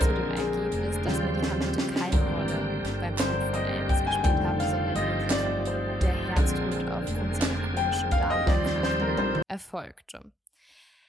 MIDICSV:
0, 0, Header, 1, 5, 480
1, 0, Start_track
1, 0, Key_signature, -3, "major"
1, 0, Tempo, 705053
1, 9, Time_signature, 6, 3, 24, 8
1, 6417, End_track
2, 0, Start_track
2, 0, Title_t, "Grand piano"
2, 0, Program_c, 0, 0
2, 0, Control_c, 0, 64, 127
2, 0, Note_on_c, 0, 50, 53
2, 0, Note_on_c, 0, 56, 47
2, 6, Note_on_c, 0, 70, 82
2, 7, Note_on_c, 0, 60, 53
2, 18, Control_c, 0, 64, 0
2, 121, Control_c, 0, 64, 127
2, 231, Note_off_c, 0, 70, 0
2, 258, Note_on_c, 0, 68, 63
2, 311, Note_off_c, 0, 68, 0
2, 696, Note_off_c, 0, 50, 0
2, 697, Note_off_c, 0, 56, 0
2, 701, Note_off_c, 0, 60, 0
2, 717, Note_on_c, 0, 53, 46
2, 718, Note_on_c, 0, 49, 48
2, 721, Note_on_c, 0, 55, 45
2, 725, Note_on_c, 0, 60, 55
2, 739, Control_c, 0, 64, 0
2, 879, Control_c, 0, 64, 127
2, 1416, Note_off_c, 0, 53, 0
2, 1417, Note_off_c, 0, 49, 0
2, 1418, Note_off_c, 0, 55, 0
2, 1420, Note_off_c, 0, 60, 0
2, 1441, Note_on_c, 0, 50, 50
2, 1444, Note_on_c, 0, 55, 47
2, 1449, Note_on_c, 0, 58, 49
2, 1451, Note_on_c, 0, 60, 58
2, 1456, Control_c, 0, 64, 0
2, 1570, Control_c, 0, 64, 127
2, 1764, Note_off_c, 0, 50, 0
2, 1766, Note_off_c, 0, 55, 0
2, 1768, Note_off_c, 0, 58, 0
2, 1770, Note_off_c, 0, 60, 0
2, 2172, Note_on_c, 0, 50, 45
2, 2176, Note_on_c, 0, 72, 81
2, 2177, Note_on_c, 0, 55, 39
2, 2179, Note_on_c, 0, 58, 43
2, 2179, Note_on_c, 0, 60, 48
2, 2387, Note_off_c, 0, 50, 0
2, 2389, Note_off_c, 0, 55, 0
2, 2391, Note_off_c, 0, 58, 0
2, 2391, Note_off_c, 0, 60, 0
2, 2415, Note_on_c, 0, 75, 75
2, 2420, Note_off_c, 0, 72, 0
2, 2651, Note_on_c, 0, 79, 86
2, 2660, Note_off_c, 0, 75, 0
2, 2762, Note_off_c, 0, 79, 0
2, 2769, Note_on_c, 0, 80, 94
2, 2880, Note_on_c, 0, 51, 54
2, 2885, Note_on_c, 0, 55, 50
2, 2885, Note_on_c, 0, 79, 99
2, 2888, Note_on_c, 0, 57, 50
2, 2889, Note_on_c, 0, 50, 60
2, 2893, Note_off_c, 0, 80, 0
2, 2897, Control_c, 0, 64, 0
2, 3020, Control_c, 0, 64, 127
2, 3110, Note_off_c, 0, 79, 0
2, 3130, Note_on_c, 0, 77, 83
2, 3353, Note_off_c, 0, 77, 0
2, 3374, Note_on_c, 0, 75, 88
2, 3578, Note_off_c, 0, 51, 0
2, 3580, Note_off_c, 0, 55, 0
2, 3582, Note_off_c, 0, 57, 0
2, 3583, Note_off_c, 0, 50, 0
2, 3596, Note_off_c, 0, 75, 0
2, 3622, Note_on_c, 0, 74, 91
2, 3840, Note_off_c, 0, 74, 0
2, 3862, Note_on_c, 0, 72, 58
2, 3915, Note_off_c, 0, 72, 0
2, 4328, Note_on_c, 0, 50, 53
2, 4330, Note_on_c, 0, 56, 48
2, 4334, Note_on_c, 0, 60, 65
2, 4339, Control_c, 0, 64, 0
2, 4441, Control_c, 0, 64, 127
2, 5022, Note_off_c, 0, 50, 0
2, 5023, Note_off_c, 0, 56, 0
2, 5025, Note_off_c, 0, 60, 0
2, 5289, Note_on_c, 0, 79, 96
2, 5529, Note_on_c, 0, 77, 102
2, 5537, Note_off_c, 0, 79, 0
2, 5563, Note_off_c, 0, 77, 0
2, 5652, Note_on_c, 0, 75, 104
2, 5762, Note_on_c, 0, 53, 58
2, 5762, Note_on_c, 0, 55, 52
2, 5769, Note_on_c, 0, 60, 64
2, 5774, Note_on_c, 0, 74, 100
2, 5775, Note_off_c, 0, 75, 0
2, 5779, Control_c, 0, 64, 0
2, 5905, Control_c, 0, 64, 127
2, 6014, Note_on_c, 0, 72, 84
2, 6019, Note_off_c, 0, 74, 0
2, 6135, Note_off_c, 0, 72, 0
2, 6139, Note_on_c, 0, 70, 80
2, 6251, Note_on_c, 0, 72, 92
2, 6258, Note_off_c, 0, 70, 0
2, 6417, Note_off_c, 0, 53, 0
2, 6417, Note_off_c, 0, 55, 0
2, 6417, Note_off_c, 0, 60, 0
2, 6417, Note_off_c, 0, 72, 0
2, 6417, End_track
3, 0, Start_track
3, 0, Title_t, "Tonewheel organ"
3, 0, Program_c, 1, 16
3, 0, Note_on_c, 1, 50, 62
3, 0, Note_on_c, 1, 60, 53
3, 0, Note_on_c, 1, 68, 71
3, 2, Note_on_c, 1, 58, 60
3, 715, Note_off_c, 1, 50, 0
3, 717, Note_off_c, 1, 68, 0
3, 718, Note_off_c, 1, 58, 0
3, 728, Note_on_c, 1, 49, 54
3, 728, Note_on_c, 1, 53, 57
3, 731, Note_on_c, 1, 67, 65
3, 1425, Note_off_c, 1, 60, 0
3, 1438, Note_on_c, 1, 58, 47
3, 1441, Note_on_c, 1, 50, 59
3, 1441, Note_on_c, 1, 60, 56
3, 1442, Note_off_c, 1, 49, 0
3, 1442, Note_off_c, 1, 53, 0
3, 2870, Note_off_c, 1, 58, 0
3, 2871, Note_off_c, 1, 50, 0
3, 2871, Note_off_c, 1, 60, 0
3, 2892, Note_on_c, 1, 60, 54
3, 2894, Note_on_c, 1, 53, 62
3, 2898, Note_on_c, 1, 57, 55
3, 4304, Note_off_c, 1, 67, 0
3, 4317, Note_off_c, 1, 60, 0
3, 4318, Note_off_c, 1, 53, 0
3, 4320, Note_off_c, 1, 57, 0
3, 4327, Note_on_c, 1, 50, 61
3, 4329, Note_on_c, 1, 68, 73
3, 4330, Note_on_c, 1, 58, 56
3, 4330, Note_on_c, 1, 60, 56
3, 5754, Note_off_c, 1, 50, 0
3, 5755, Note_off_c, 1, 58, 0
3, 5755, Note_off_c, 1, 68, 0
3, 5765, Note_on_c, 1, 67, 80
3, 5766, Note_on_c, 1, 53, 64
3, 5769, Note_on_c, 1, 63, 65
3, 6417, Note_off_c, 1, 53, 0
3, 6417, Note_off_c, 1, 60, 0
3, 6417, Note_off_c, 1, 63, 0
3, 6417, Note_off_c, 1, 67, 0
3, 6417, End_track
4, 0, Start_track
4, 0, Title_t, "Fingered electric bass"
4, 0, Program_c, 2, 33
4, 12, Note_on_c, 2, 34, 88
4, 463, Note_off_c, 2, 34, 0
4, 491, Note_on_c, 2, 29, 76
4, 711, Note_off_c, 2, 29, 0
4, 731, Note_on_c, 2, 39, 94
4, 1183, Note_off_c, 2, 39, 0
4, 1452, Note_on_c, 2, 32, 82
4, 1904, Note_off_c, 2, 32, 0
4, 1929, Note_on_c, 2, 31, 83
4, 2862, Note_off_c, 2, 31, 0
4, 2893, Note_on_c, 2, 29, 106
4, 3344, Note_off_c, 2, 29, 0
4, 3374, Note_on_c, 2, 31, 75
4, 4305, Note_off_c, 2, 31, 0
4, 4335, Note_on_c, 2, 34, 100
4, 4785, Note_off_c, 2, 34, 0
4, 4814, Note_on_c, 2, 29, 85
4, 5745, Note_off_c, 2, 29, 0
4, 5767, Note_on_c, 2, 39, 108
4, 6221, Note_off_c, 2, 39, 0
4, 6245, Note_on_c, 2, 34, 91
4, 6417, Note_off_c, 2, 34, 0
4, 6417, End_track
5, 0, Start_track
5, 0, Title_t, "Drums"
5, 4, Note_on_c, 9, 42, 86
5, 7, Note_on_c, 9, 36, 101
5, 72, Note_off_c, 9, 42, 0
5, 76, Note_off_c, 9, 36, 0
5, 249, Note_on_c, 9, 42, 51
5, 259, Note_on_c, 9, 38, 31
5, 317, Note_off_c, 9, 42, 0
5, 328, Note_off_c, 9, 38, 0
5, 489, Note_on_c, 9, 42, 48
5, 557, Note_off_c, 9, 42, 0
5, 734, Note_on_c, 9, 38, 55
5, 802, Note_off_c, 9, 38, 0
5, 971, Note_on_c, 9, 38, 74
5, 1039, Note_off_c, 9, 38, 0
5, 1093, Note_on_c, 9, 38, 63
5, 1161, Note_off_c, 9, 38, 0
5, 1213, Note_on_c, 9, 38, 86
5, 1281, Note_off_c, 9, 38, 0
5, 1334, Note_on_c, 9, 38, 89
5, 1402, Note_off_c, 9, 38, 0
5, 1444, Note_on_c, 9, 42, 90
5, 1448, Note_on_c, 9, 36, 104
5, 1512, Note_off_c, 9, 42, 0
5, 1516, Note_off_c, 9, 36, 0
5, 1689, Note_on_c, 9, 42, 52
5, 1757, Note_off_c, 9, 42, 0
5, 1938, Note_on_c, 9, 42, 47
5, 1943, Note_on_c, 9, 38, 30
5, 2006, Note_off_c, 9, 42, 0
5, 2011, Note_off_c, 9, 38, 0
5, 2166, Note_on_c, 9, 39, 98
5, 2168, Note_on_c, 9, 42, 89
5, 2176, Note_on_c, 9, 38, 99
5, 2234, Note_off_c, 9, 39, 0
5, 2236, Note_off_c, 9, 42, 0
5, 2244, Note_off_c, 9, 38, 0
5, 2408, Note_on_c, 9, 42, 46
5, 2476, Note_off_c, 9, 42, 0
5, 2651, Note_on_c, 9, 36, 77
5, 2654, Note_on_c, 9, 42, 41
5, 2719, Note_off_c, 9, 36, 0
5, 2722, Note_off_c, 9, 42, 0
5, 2887, Note_on_c, 9, 42, 89
5, 2891, Note_on_c, 9, 36, 112
5, 2955, Note_off_c, 9, 42, 0
5, 2960, Note_off_c, 9, 36, 0
5, 3131, Note_on_c, 9, 42, 55
5, 3142, Note_on_c, 9, 38, 31
5, 3199, Note_off_c, 9, 42, 0
5, 3210, Note_off_c, 9, 38, 0
5, 3374, Note_on_c, 9, 42, 52
5, 3442, Note_off_c, 9, 42, 0
5, 3604, Note_on_c, 9, 42, 82
5, 3608, Note_on_c, 9, 39, 105
5, 3612, Note_on_c, 9, 38, 93
5, 3672, Note_off_c, 9, 42, 0
5, 3676, Note_off_c, 9, 39, 0
5, 3680, Note_off_c, 9, 38, 0
5, 3850, Note_on_c, 9, 42, 44
5, 3918, Note_off_c, 9, 42, 0
5, 4092, Note_on_c, 9, 36, 77
5, 4095, Note_on_c, 9, 42, 44
5, 4160, Note_off_c, 9, 36, 0
5, 4163, Note_off_c, 9, 42, 0
5, 4333, Note_on_c, 9, 42, 81
5, 4334, Note_on_c, 9, 36, 108
5, 4402, Note_off_c, 9, 36, 0
5, 4402, Note_off_c, 9, 42, 0
5, 4572, Note_on_c, 9, 42, 51
5, 4640, Note_off_c, 9, 42, 0
5, 4813, Note_on_c, 9, 42, 49
5, 4881, Note_off_c, 9, 42, 0
5, 5044, Note_on_c, 9, 42, 90
5, 5051, Note_on_c, 9, 39, 111
5, 5052, Note_on_c, 9, 38, 106
5, 5112, Note_off_c, 9, 42, 0
5, 5119, Note_off_c, 9, 39, 0
5, 5120, Note_off_c, 9, 38, 0
5, 5287, Note_on_c, 9, 42, 47
5, 5355, Note_off_c, 9, 42, 0
5, 5523, Note_on_c, 9, 42, 50
5, 5526, Note_on_c, 9, 36, 72
5, 5592, Note_off_c, 9, 42, 0
5, 5595, Note_off_c, 9, 36, 0
5, 5768, Note_on_c, 9, 36, 111
5, 5773, Note_on_c, 9, 38, 54
5, 5836, Note_off_c, 9, 36, 0
5, 5841, Note_off_c, 9, 38, 0
5, 5895, Note_on_c, 9, 38, 44
5, 5963, Note_off_c, 9, 38, 0
5, 6014, Note_on_c, 9, 38, 66
5, 6082, Note_off_c, 9, 38, 0
5, 6126, Note_on_c, 9, 48, 56
5, 6194, Note_off_c, 9, 48, 0
5, 6246, Note_on_c, 9, 48, 75
5, 6314, Note_off_c, 9, 48, 0
5, 6365, Note_on_c, 9, 47, 72
5, 6417, Note_off_c, 9, 47, 0
5, 6417, End_track
0, 0, End_of_file